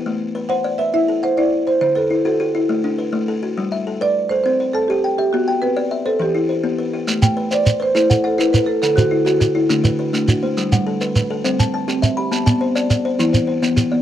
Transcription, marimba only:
\new Staff \with { instrumentName = "Marimba" } { \time 12/8 \key a \dorian \tempo 4. = 137 r4. fis''4 e''8 e''4 c''8 d''4 c''8 | c''8 a'4 a'4. r2. | r4. d''4 c''8 c''4 a'8 g'4 g'8 | fis'4 b'4. a'8 g'2 r4 |
r4. d''4 c''8 c''4 a'8 b'8 b'8 a'8 | a'8 fis'4 fis'4. r2. | r1. | r1. | }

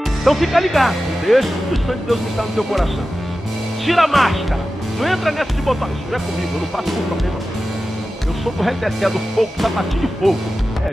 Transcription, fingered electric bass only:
\new Staff \with { instrumentName = "Fingered electric bass" } { \clef bass \time 4/4 \key d \minor \tempo 4 = 88 d,4 f,4 f,4 a,4 | d,8 f,8 a,4 f,4 a,4 | d,4 f,4 f,4 a,4 | d,8 f,8 a,4 f,4 a,4 | }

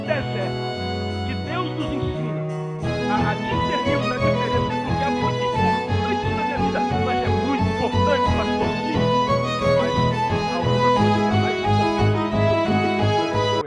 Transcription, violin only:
\new Staff \with { instrumentName = "Violin" } { \time 4/4 \key e \major \tempo 4 = 88 fis''2. r4 | gis'8 a'8 b'8 cis''16 dis''16 cis''16 b'8 a'16 gis'8 b'8 | a'8 gis'8 a'8 gis'8 fis'8 gis'8 a'8 b'8 | gis'8 a'8 b'8 cis''16 dis''16 cis''16 b'8 a'16 gis'8 b'8 |
gis'8 fis'8 gis'8 fis'16 dis'16 e'8 fis'8 gis'8 b'8 | }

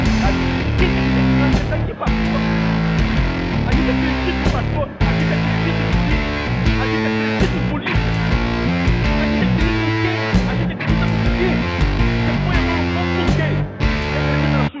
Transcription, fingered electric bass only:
\new Staff \with { instrumentName = "Fingered electric bass" } { \clef bass \time 4/4 \key d \minor \tempo 4 = 82 d,,16 f,,8 d,,16 c,4 d,,8 r16 a,,4~ a,,16 | d,,16 f,,8 d,,16 c,4 d,,8 r16 a,,4~ a,,16 | bes,,16 d,8 bes,,16 a,4 bes,,8 r16 a,,8 bes,,8 f,16 | bes,,16 d,8 bes,,16 a,4 bes,,8 r16 a,,8 bes,,8 f,16 |
g,,16 bes,,8 g,,16 f,4 g,,8 r16 d,4~ d,16 | }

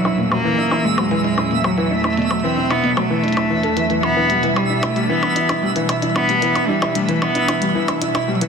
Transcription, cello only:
\new Staff \with { instrumentName = "Cello" } { \time 4/4 \key e \minor \tempo 4 = 113 fis8 ais4 gis4. fis8 a8~ | a8 c'8 b8 a2 b8~ | b8 g8 a8 b4 r4 b8~ | b8 g8 a8 b4 r4 fis8 | }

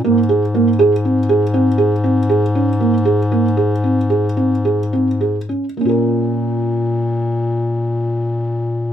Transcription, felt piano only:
\new Staff \with { instrumentName = "Felt piano" } { \time 11/8 \key bes \minor \tempo 4 = 112 bes8 aes'8 bes8 aes'8 c'8 aes'8 c'8 aes'8 c'8 aes'8 des'8 | bes8 aes'8 bes8 aes'8 c'8 aes'8 c'8 aes'8 c'8 aes'8 des'8 | <bes des' f' bes'>1~ <bes des' f' bes'>4. | }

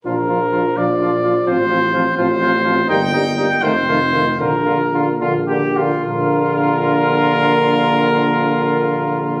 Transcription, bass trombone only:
\new Staff \with { instrumentName = "Bass trombone" } { \clef bass \time 6/8 \key bes \major \tempo 4. = 76 bes,,4. bes,,4. | a,,4. a,,4. | g,,4. f,,4. | bes,,4. bes,,4. |
bes,,2.~ | bes,,2. | }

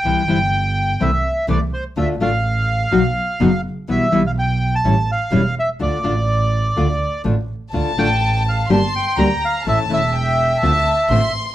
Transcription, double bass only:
\new Staff \with { instrumentName = "Double bass" } { \clef bass \time 4/4 \key d \minor \tempo 4 = 125 c,8 g,,4. c,8 r8 c,8 r8 | d,8 a,,4. b,,8 r8 fis,,8 r8 | b,,8 b,,4. a,,8 r8 e,,8 r8 | d,8 a,,4. d,8 r8 a,,8 r8 |
d,8 a,,4. g,,8 r8 d,8 r8 | a,,8 e,,4. d,8 r8 a,,8 r8 | }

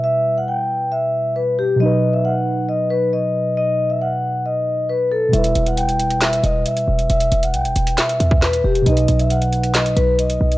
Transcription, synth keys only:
\new Staff \with { instrumentName = "Synth keys" } { \time 4/4 \key e \minor \tempo 4 = 136 <b, g e' b'>1 | <b, fis dis' b'>1~ | <b, fis dis' b'>1 | <b, g e' b'>1~ |
<b, g e' b'>1 | <b, fis dis' b'>1 | }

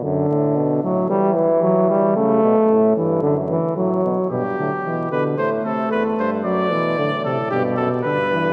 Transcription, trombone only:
\new Staff \with { instrumentName = "Trombone" } { \clef bass \time 4/4 \key g \major \tempo 4 = 112 d4. fis8 g8 e8 fis8 g8 | a4. e8 d8 e8 fis4 | b,8 d8 e8 d8 a2 | fis8 e8 d8 c8 b,4 d8 e8 | }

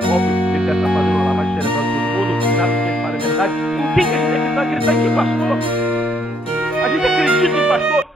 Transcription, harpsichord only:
<<
  \new Staff \with { instrumentName = "Harpsichord" } { \time 6/8 \key ees \minor \tempo 4. = 75 <bes ges' bes'>2. | <bes d' bes'>4. <bes d' bes'>4. | <bes ees' bes'>4. <bes ees' bes'>4. | <bes ees' bes'>4. <bes f' bes'>4. |
r4. <bes ges' bes'>4. | }
  \new Staff \with { instrumentName = "Harpsichord" } { \clef bass \time 6/8 \key ees \minor ges,2. | bes,2. | ees2. | bes,2~ bes,8 r8 |
ees2. | }
>>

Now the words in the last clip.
golpe, ele deve estar tá fazendo uma lavagem cerebral de todo mundo, nada do que ele fala é verdade. Em quem que a gente acredita? Acreditar em que pastor? A gente acredita em pastor,